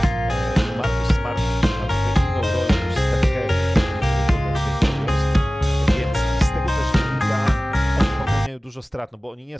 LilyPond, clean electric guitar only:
\new Staff \with { instrumentName = "Clean electric guitar" } { \time 4/4 \key aes \major \tempo 4 = 113 <bes f'>8 <c' aes'>4 <des' bes'>8 <des' bes'>4 <f' c''>8 <des' bes'>8 | <c' aes'>8 <ees' c''>8 <f' bes'>8 <c' aes'>8 <c' g'>8 <des' bes'>8 <c' aes'>8 <bes g'>8 | <aes f'>8 <bes g'>4 <c' aes'>8 <des' aes'>4 <f' c''>8 <des' bes'>8 | <c' aes'>8 <ees' c''>8 <ees' bes'>8 <c' aes'>8 <c' g'>8 <des' bes'>8 <c' aes'>8 <bes g'>8 | }